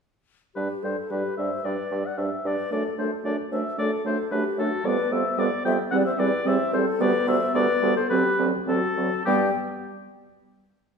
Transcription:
0.55 G2 G3 D4 G4 B4
0.83 G2 G3 D4 A4 C5
1.10 G2 G3 D4 G4 B4
1.37 G2 G3 D4 C5 E5
1.64 G2 G3 D4 B4 D5
1.91 G2 G3 D4
2.05 D5 F#5
2.18 G2 G3 D4 C5 E5
2.44 G2 G3 D4 B4 D5
2.71 F#2 A3 D4 A4 D5
2.98 F#2 A3 D4 A4 C5
3.24 F#2 A3 D4 A4 D5
3.51 F#2 A3 D4 C5 E5
3.78 F#2 A3 D4 A4 D5
4.05 F#2 A3 D4 A4 C5
4.31 F#2 A3 D4 G4 B4
4.58 F#2 A3 D4 F#4 A4
4.84 F2 G3 B3 B4 D5
5.11 F2 G3 B3 C5 E5
5.37 F2 G3 B3 B4 D5
5.65 F2 G3 B3 E5 G5
5.91 E2 G3 C4 D5 F#5
6.05 C5 E5
6.18 E2 G3 C4 B4 D5
6.45 E2 G3 C4 C5 E5
6.72 E2 G3 C4 A4 C5
7.00 D2 G3 B3 B4 D5
7.27 D2 G3 B3 C5 E5
7.54 D2 G3 B3 B4 D5
7.82 D2 G3 B3
7.95 A4 C5
8.10 D2 F#3 C4 G4 B4
8.39 D2 F#3 C4
8.66 D2 F#3 C4 F#4 A4
8.97 D2 F#3 C4
9.25 G2 G3 B3 G4 G5

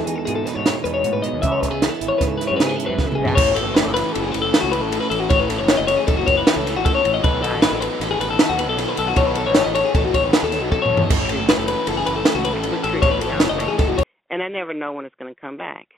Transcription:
Already playing: E2 E3 G#3 F#4
0.06 E3 D#4 G#4, closed hi-hat
0.16 A4
0.25 G#2 B2 G#4, closed hi-hat
0.35 A4
0.46 D#4 B4, snare, closed hi-hat
0.55 G#2 C#5
0.66 G#3, snare, closed hi-hat
0.84 E2 D#4 B4, closed hi-hat
0.94 C#5
1.03 G#2 A2, closed hi-hat
1.13 B4
1.22 B2 D#5, closed hi-hat
1.33 D#2
1.42 C#2 C#3 E5, kick, closed hi-hat
1.52 C#5
1.61 G#3 B4, kick, snare, closed hi-hat
1.71 C#2 B3 G#4
1.81 E3, snare, closed hi-hat
1.89 A4
2.01 G#1 E4, closed hi-hat
2.08 C#5
2.18 G#2 C#3 B4, kick, snare, closed hi-hat
2.28 A4
2.38 E4 B4, snare, closed hi-hat
2.47 F#2 C#5
2.56 C#3 G#3 B4, snare, closed hi-hat
2.67 B3 G#4
2.76 E4 A4, closed hi-hat
2.86 F#2 B4
2.97 C#3, kick, snare
3.06 A4
3.12 G#4, mid tom
3.17 B1 G#3
3.25 B3, floor tom
3.35 A1 A2 E3 A3 C#4 E4 C#5, kick, crash
3.54 A3 C#4 E4 A4, ride
3.66 F#1
3.74 E3 A3 C#4 E4 B4, snare, ride
3.84 F#1 A4
3.94 A3 C#4 E4 B4, snare, ride
4.12 F#1 A2 E3 A3 A4, ride
4.16 C#4 E4
4.22 G#4
4.32 F#1 B4, ride
4.42 A4
4.53 E3 A3 C#4 E4, snare, ride
4.61 C#2 F#4
4.71 A3 C#4 E4 B4, ride
4.82 A1 A4
4.91 A2 E3 A3 C#4 E4, ride
5.01 B4
5.09 A1 A3 C#4 E4 A4, ride
5.20 F#4
5.29 A1 A2 E3 A3 C#4 E4 C#5, kick, ride
5.40 B4
5.48 A3 C#4 E4 A4, snare, ride
5.59 F#1 C#5
5.68 E3 A3 C#4 E4, snare, ride
5.77 F#1 D#5
5.87 A3 C#4 E4 C#5, ride
5.97 G#4
6.06 F#1 A2 E3 A3 C#4 E4 A4, kick, ride
6.17 F#4
6.26 F#1 C#5, kick, ride
6.37 B4
6.45 E3 A3 C#4 E4, snare, ride
6.56 C#2 A4
6.65 A3 C#4 E4, snare, ride
6.76 A1 F#4
6.83 A2 E3 A3 C#4 E4 A4, kick, ride
6.95 C#5
7.02 A1 A3 C#4 E4, ride
7.14 D#5
7.22 B1 B2 D#3 F#3 B3 D#4 A4 B4, kick, ride
7.41 F#3 B3 D#4 A4, ride
7.53 A1
7.60 F#3 B3 D#4 A4 B4, snare, ride
7.71 A1 A4
7.80 F#3 B3 D#4 A4 B4, ride
8.00 A1 B2 D#3 F#3 B3 D#4 A4, snare, ride
8.11 G#4
8.20 A1 B4, ride
8.30 A4
8.38 F#3 B3 D#4 A4, snare, ride
8.49 D#2 F#4
8.58 F#3 B3 D#4 A4 B4, ride
8.69 B1 A4
8.77 B2 D#3 F#3 B3 D#4 A4, snare, ride
8.88 B4
8.95 B1 F#3 B3 D#4 A4, ride
9.08 F#4
9.16 B1 B2 D#3 F#3 B3 D#4 A4 C#5, kick, ride
9.27 B4
9.35 F#3 B3 D#4 A4, ride
9.46 A1 C#5
9.55 F#3 B3 D#4 A4, snare, ride
9.64 A1 D#5
9.74 F#3 B3 D#4 A4 C#5, ride
9.85 G#4
9.93 A1 B2 D#3 F#3 B3 D#4 A4, kick, ride
10.05 F#4
10.14 A1 C#5, kick, ride
10.24 B4
10.32 F#3 B3 D#4 A4, snare, ride
10.43 D#2 A4
10.52 F#3 B3 D#4 A4, snare, ride
10.62 B1 F#4
10.70 B2 D#3 F#3 B3 D#4 A4, kick
10.82 C#5, mid tom
10.90 E2 F#3 B3 D#4 A4
10.97 floor tom
11.02 D#5
11.08 A1 A2 E3 A3 C#4 E4 A4 C#5, kick, crash, ride
11.29 A3 C#4 E4 A4, ride
11.39 F#1
11.48 A3 C#4 E4 A4 B4, snare, ride
11.58 F#1 A4
11.68 A3 C#4 E4 A4 B4, ride
11.87 F#1 A2 E3 A3 C#4 E4 A4, ride
11.97 G#4
12.06 F#1 B4, ride
12.16 A4
12.25 A3 C#4 E4 A4, snare, ride
12.35 C#2 F#4
12.45 A3 C#4 E4 A4 B4, ride
12.53 A1 A4
12.63 A2 E3 A3 C#4 E4 A4, ride
12.73 B4
12.83 A1 A3 C#4 E4 A4, ride
12.93 F#4
13.02 A1 A2 E3 A3 C#4 E4 A4 C#5, kick, ride
13.11 B4
13.20 A3 C#4 E4 A4, ride
13.30 F#1 C#5
13.40 A3 C#4 E4 A4, snare, ride
13.49 F#1 D#5
13.58 A3 C#4 E4 A4 C#5, ride
13.68 G#4
13.77 F#1 A2 E3 A3 C#4 E4 A4, kick, snare, ride
13.88 F#4
13.98 F#1 C#5, kick, ride

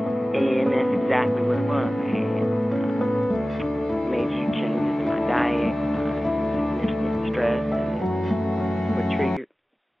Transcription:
Already playing: A2 E3 A3 B3 C#4 A4
0.06 B3
0.36 C#4
0.66 B3
0.95 A3
1.25 B3
1.54 C#4
1.84 B3
2.13 A3
2.42 B3
2.72 C#4
3.01 B3
3.29 D2 E3 A3 D4
3.59 D4
3.89 E4
4.18 D4
4.48 A3
4.77 D4
5.06 E4
5.36 D4
5.65 A3
5.95 D4
6.24 E4
6.54 D4
6.83 A3
7.13 E4
7.42 D5
7.72 E5
8.00 F#2 F#3 C#4 F#4
8.30 A3
8.60 C#4
8.89 A3
9.19 F#3

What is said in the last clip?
and that's exactly what it was. I had uh, major changes in my diet, uh, significant stress, and it what triggered